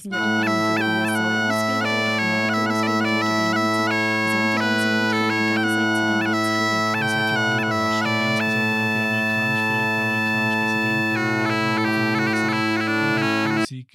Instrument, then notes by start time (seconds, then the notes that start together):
bagpipes
0.12 A2 A3 E4 F#5
0.43 E5 A5
0.77 A5
0.81 G5
1.05 G5 A5
1.15 F#5
1.50 E5
1.81 F#5
1.85 D5
2.19 C#5
2.49 F#5
2.54 E5
2.66 F#5
2.70 E5
2.83 D5
2.87 E5
3.00 F#5
3.05 D5
3.22 E5
3.53 E5 F#5
3.87 C#5 F#5
4.57 B4 E5
5.13 A4
5.30 C#5
5.57 G5
5.64 F#5
6.21 A5
6.26 F#5
6.33 E5
6.94 A5
7.02 G5
7.36 F#5
7.59 A5
7.63 F#5
7.71 E5
8.01 D5 F#5
8.40 A5
11.16 F#4
11.46 A4
11.50 E4
11.78 A4
11.85 G4
12.15 A4
12.19 F#4
12.26 G4
12.33 F#4
12.49 E4 A4
12.76 F#4
12.80 E4
12.88 D4
13.18 E4
13.22 C#4
13.46 A4
13.51 F#4
13.57 E4